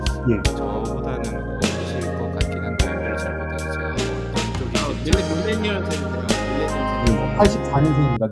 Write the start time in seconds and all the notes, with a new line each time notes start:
Already playing: C2 G#2 G3 G#3 D#4 F4 G4 C5
0.06 A#4, kick, closed hi-hat
0.43 A#1 A#2 C#3 G#3 A#3 C#4 F4 G#4, kick, closed hi-hat
0.48 A#4
0.85 closed hi-hat
1.17 C#5
1.24 C5, closed hi-hat
1.60 F2 G#3 C#4 F4, snare, closed hi-hat
1.64 G4 C#5
1.70 G#4
2.01 D#5, closed hi-hat
2.41 F5, kick, closed hi-hat
2.78 D#2 D#3 F3 G3 C#4 D#4 G#4 A#4 C#5, kick, closed hi-hat
2.82 C#4 G5
2.88 A#4
3.20 closed hi-hat
3.59 closed hi-hat
3.94 A#1 G3 C#4 D#4 G4, snare
4.34 A#5, snare
4.55 mid tom
4.74 D#5, snare
5.10 F2 G#3 D#4 G4, kick, crash
5.14 A4 A#4
5.19 A#4
5.52 closed hi-hat
5.91 snare, closed hi-hat
6.27 G#1 G#2 G#3 C4 D#4 F#4, snare, closed hi-hat
6.31 F#3 G#3 G4 G#4 B4
6.37 G#4 C5
6.68 C4 C5, closed hi-hat
7.07 A#3 A#4, kick, closed hi-hat
7.42 C#2 C3 C#3 D#3 C4 D#4 E4 F4 C5, kick, closed hi-hat
7.48 G#3 F4 G#4
7.85 closed hi-hat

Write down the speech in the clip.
예. 저보다는 어리실 것 같긴 한데 연배를 잘 못해서 제가 예. 어떤 아, 쪽인지는 잘 밀레, 모르긴 밀레니얼 한데. 세대세요. 밀레니얼 예, 세대. 음. 84년생입니다.